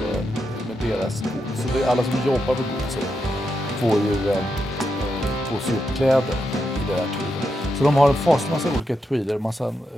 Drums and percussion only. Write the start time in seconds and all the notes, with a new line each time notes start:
0.14 kick, ride
0.36 snare, ride
0.49 snare
0.59 ride
0.80 kick, ride
1.01 ride
1.24 snare, ride
1.47 snare
1.58 snare
1.68 kick, crash
1.91 ride
2.12 snare, ride
2.35 kick, ride
2.57 ride
2.79 kick, ride
3.01 snare, ride
3.24 kick, ride
3.48 ride
3.69 ride
3.91 snare, ride
4.13 kick, ride
4.34 ride
4.57 kick, ride
4.70 snare
4.80 snare, ride
5.01 kick, ride
5.22 kick, ride
5.45 ride
5.67 snare, ride
5.88 kick, ride
6.11 ride
6.32 kick, ride
6.53 snare, ride
6.75 kick, ride
6.97 ride
7.20 ride
7.42 snare, ride
7.64 kick, ride
7.84 ride
8.06 kick, ride
8.20 snare
8.31 snare, ride
8.53 snare
8.64 snare
8.74 kick, crash